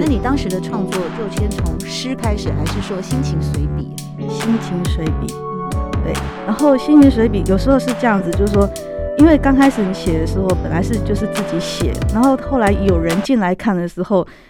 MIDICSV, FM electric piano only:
0, 0, Header, 1, 2, 480
1, 0, Start_track
1, 0, Tempo, 869565
1, 36, Time_signature, 4, 2, 24, 8
1, 7316, End_track
2, 0, Start_track
2, 0, Title_t, "FM electric piano"
2, 0, Program_c, 0, 5
2, 0, Control_c, 0, 64, 127
2, 27, Note_on_c, 0, 52, 114
2, 32, Note_on_c, 0, 55, 101
2, 38, Note_on_c, 0, 59, 109
2, 43, Note_on_c, 0, 62, 101
2, 44, Control_c, 0, 64, 0
2, 49, Note_on_c, 0, 67, 127
2, 130, Control_c, 0, 64, 127
2, 363, Note_off_c, 0, 52, 0
2, 366, Note_off_c, 0, 55, 0
2, 369, Note_off_c, 0, 59, 0
2, 371, Note_off_c, 0, 62, 0
2, 374, Note_off_c, 0, 67, 0
2, 385, Note_on_c, 0, 52, 92
2, 391, Note_on_c, 0, 55, 83
2, 397, Note_on_c, 0, 59, 84
2, 402, Note_on_c, 0, 62, 81
2, 407, Note_on_c, 0, 66, 98
2, 722, Note_off_c, 0, 52, 0
2, 725, Note_off_c, 0, 55, 0
2, 728, Note_off_c, 0, 59, 0
2, 731, Note_off_c, 0, 62, 0
2, 733, Note_off_c, 0, 66, 0
2, 747, Note_on_c, 0, 52, 83
2, 752, Note_on_c, 0, 55, 74
2, 758, Note_on_c, 0, 59, 77
2, 763, Note_on_c, 0, 62, 74
2, 769, Note_on_c, 0, 67, 92
2, 1194, Note_off_c, 0, 52, 0
2, 1196, Note_off_c, 0, 55, 0
2, 1199, Note_off_c, 0, 59, 0
2, 1201, Note_off_c, 0, 62, 0
2, 1204, Note_off_c, 0, 67, 0
2, 1228, Note_on_c, 0, 52, 76
2, 1233, Note_on_c, 0, 55, 71
2, 1237, Note_on_c, 0, 59, 70
2, 1243, Note_on_c, 0, 62, 69
2, 1248, Note_on_c, 0, 67, 88
2, 1709, Note_on_c, 0, 50, 96
2, 1712, Note_off_c, 0, 52, 0
2, 1714, Note_on_c, 0, 54, 83
2, 1715, Note_off_c, 0, 55, 0
2, 1717, Note_off_c, 0, 59, 0
2, 1720, Note_off_c, 0, 62, 0
2, 1720, Note_on_c, 0, 57, 84
2, 1722, Note_off_c, 0, 67, 0
2, 1724, Control_c, 0, 64, 0
2, 1725, Note_on_c, 0, 61, 83
2, 1730, Note_on_c, 0, 66, 104
2, 1820, Control_c, 0, 64, 127
2, 2265, Note_off_c, 0, 50, 0
2, 2268, Note_off_c, 0, 54, 0
2, 2270, Note_off_c, 0, 57, 0
2, 2273, Note_off_c, 0, 61, 0
2, 2276, Note_off_c, 0, 66, 0
2, 2307, Note_on_c, 0, 50, 91
2, 2313, Note_on_c, 0, 54, 84
2, 2318, Note_on_c, 0, 57, 84
2, 2323, Note_on_c, 0, 61, 84
2, 2329, Note_on_c, 0, 68, 78
2, 2359, Note_off_c, 0, 68, 0
2, 2365, Note_on_c, 0, 69, 101
2, 3085, Note_off_c, 0, 50, 0
2, 3088, Note_off_c, 0, 54, 0
2, 3091, Note_off_c, 0, 57, 0
2, 3093, Note_off_c, 0, 61, 0
2, 3114, Note_off_c, 0, 69, 0
2, 3149, Note_on_c, 0, 62, 80
2, 3154, Note_on_c, 0, 54, 76
2, 3159, Note_on_c, 0, 57, 75
2, 3160, Note_on_c, 0, 74, 69
2, 3165, Note_on_c, 0, 73, 73
2, 3170, Note_on_c, 0, 69, 91
2, 3381, Note_off_c, 0, 74, 0
2, 3399, Note_on_c, 0, 78, 70
2, 3403, Note_off_c, 0, 69, 0
2, 3512, Note_off_c, 0, 73, 0
2, 3518, Note_on_c, 0, 73, 61
2, 3521, Note_on_c, 0, 64, 52
2, 3621, Note_off_c, 0, 78, 0
2, 3631, Note_off_c, 0, 73, 0
2, 3633, Note_off_c, 0, 64, 0
2, 3638, Note_on_c, 0, 78, 68
2, 3638, Note_on_c, 0, 81, 69
2, 3642, Note_on_c, 0, 69, 62
2, 3751, Note_off_c, 0, 78, 0
2, 3753, Note_off_c, 0, 69, 0
2, 3759, Note_on_c, 0, 74, 64
2, 3762, Note_on_c, 0, 66, 54
2, 3815, Note_off_c, 0, 62, 0
2, 3818, Note_off_c, 0, 54, 0
2, 3821, Note_off_c, 0, 57, 0
2, 3860, Note_off_c, 0, 81, 0
2, 3867, Note_on_c, 0, 52, 116
2, 3872, Note_on_c, 0, 55, 104
2, 3878, Note_on_c, 0, 59, 104
2, 3882, Control_c, 0, 64, 0
2, 3884, Note_on_c, 0, 62, 99
2, 3889, Note_on_c, 0, 67, 122
2, 3981, Control_c, 0, 64, 127
2, 3986, Note_off_c, 0, 74, 0
2, 3987, Note_off_c, 0, 66, 0
2, 4756, Note_off_c, 0, 52, 0
2, 4758, Note_off_c, 0, 55, 0
2, 4761, Note_off_c, 0, 59, 0
2, 4764, Note_off_c, 0, 62, 0
2, 4767, Note_off_c, 0, 67, 0
2, 5068, Note_on_c, 0, 52, 73
2, 5073, Note_on_c, 0, 55, 67
2, 5078, Note_on_c, 0, 59, 67
2, 5083, Note_on_c, 0, 62, 63
2, 5089, Note_on_c, 0, 67, 78
2, 5514, Note_off_c, 0, 52, 0
2, 5517, Note_off_c, 0, 55, 0
2, 5519, Note_off_c, 0, 59, 0
2, 5521, Note_off_c, 0, 62, 0
2, 5525, Note_off_c, 0, 67, 0
2, 5547, Note_on_c, 0, 52, 82
2, 5553, Note_on_c, 0, 55, 78
2, 5559, Note_on_c, 0, 59, 77
2, 5564, Note_on_c, 0, 62, 81
2, 5570, Note_on_c, 0, 69, 97
2, 5773, Note_off_c, 0, 52, 0
2, 5776, Note_off_c, 0, 55, 0
2, 5779, Note_off_c, 0, 59, 0
2, 5781, Note_off_c, 0, 62, 0
2, 5784, Note_off_c, 0, 69, 0
2, 5788, Note_on_c, 0, 52, 114
2, 5793, Note_on_c, 0, 55, 106
2, 5798, Note_on_c, 0, 59, 110
2, 5803, Note_on_c, 0, 62, 102
2, 5809, Note_on_c, 0, 67, 127
2, 6124, Note_off_c, 0, 52, 0
2, 6126, Note_off_c, 0, 55, 0
2, 6129, Note_off_c, 0, 59, 0
2, 6131, Note_off_c, 0, 62, 0
2, 6134, Note_off_c, 0, 67, 0
2, 6148, Note_on_c, 0, 52, 73
2, 6154, Note_on_c, 0, 55, 62
2, 6159, Note_on_c, 0, 59, 68
2, 6164, Note_on_c, 0, 62, 64
2, 6170, Note_on_c, 0, 67, 80
2, 6926, Note_off_c, 0, 52, 0
2, 6928, Note_off_c, 0, 55, 0
2, 6931, Note_off_c, 0, 59, 0
2, 6934, Note_off_c, 0, 62, 0
2, 6937, Note_off_c, 0, 67, 0
2, 6989, Note_on_c, 0, 52, 73
2, 6996, Note_on_c, 0, 55, 66
2, 7000, Note_on_c, 0, 59, 66
2, 7006, Note_on_c, 0, 62, 68
2, 7011, Note_on_c, 0, 66, 79
2, 7316, Note_off_c, 0, 52, 0
2, 7316, Note_off_c, 0, 55, 0
2, 7316, Note_off_c, 0, 59, 0
2, 7316, Note_off_c, 0, 62, 0
2, 7316, Note_off_c, 0, 66, 0
2, 7316, End_track
0, 0, End_of_file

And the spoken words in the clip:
那你当时的创作就先从诗开始，还是说心情随笔？心情随笔，嗯，对。然后心情随笔有时候是这样子，就是说，因为刚开始你写的时候，本来是就是自己写，然后后来有人进来看的时候，